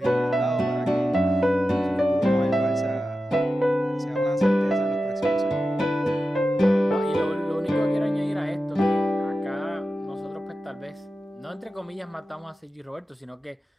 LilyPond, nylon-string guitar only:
\new Staff \with { instrumentName = "Nylon-string guitar" } { \time 4/4 \key g \major \tempo 4 = 110 << { <a d' fis'>8 r8 <a d' fis'>8 <a d' fis'>4. <a d' fis'>4 | <g c' e'>4. r8 <c' fis' b'>4. r8 | <d' e' b'>4 r8 <d' e' b'>4 <d' e' b'>8 <d' e' b'>8 r8 | <d' e' b'>8 r8 <d' e' b'>4 <d' e'>2 |
<g d' e' b'>1~ | <g d' e' b'>1 | } \\ { b,2 fis,2 | a,2 d2 | g2 d2 | g2 d2 |
r1 | r1 | } >> }